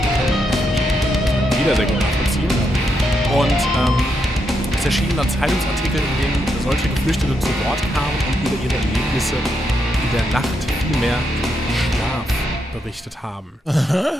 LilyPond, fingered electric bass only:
\new Staff \with { instrumentName = "Fingered electric bass" } { \clef bass \time 4/4 \key c \minor \tempo 4 = 121 c,,8 c,,8 f,,4 c,,8 c,8 c,,8 c,,8 | c,,8 c,,8 f,,4 bes,,8 bes,,8 d,,8 b,,8 | c,,8 d,,16 c,,16 c,,8 c,,16 c,,16 c,,16 c,,16 c,,8 aes,,8. c,,16 | c,,8 d,,16 c,,16 c,,8 c,,16 c,,16 c,,16 c,,16 c,,8 aes,,8. c,,16 |
c,,8 d,,16 c,,16 c,,8 c,,16 c,,16 d,,4. bes,,8 | c,,8 d,,16 c,,16 c,,8 c,,16 c,,16 d,,4. bes,,8 | c,,16 r8 c,,8 r2 r8. | }